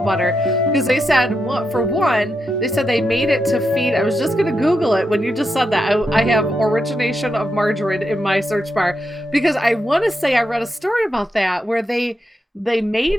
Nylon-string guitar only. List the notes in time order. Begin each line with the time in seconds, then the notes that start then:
0.03 A2
0.23 D5
0.45 F#4
0.66 D4
0.87 D5
1.08 F#4
1.29 A3
1.52 D5
1.74 F#4
1.97 D4
2.22 D5
2.47 F#4
2.72 A2
2.98 E4
3.22 G4
3.47 E4
3.72 E3
3.97 G4
4.26 E3
4.53 E4
4.82 G4
5.14 E4
5.45 E3
5.75 G4
6.07 D3
6.16 A3
6.25 F#4
6.34 A4
6.43 D5
6.52 F#5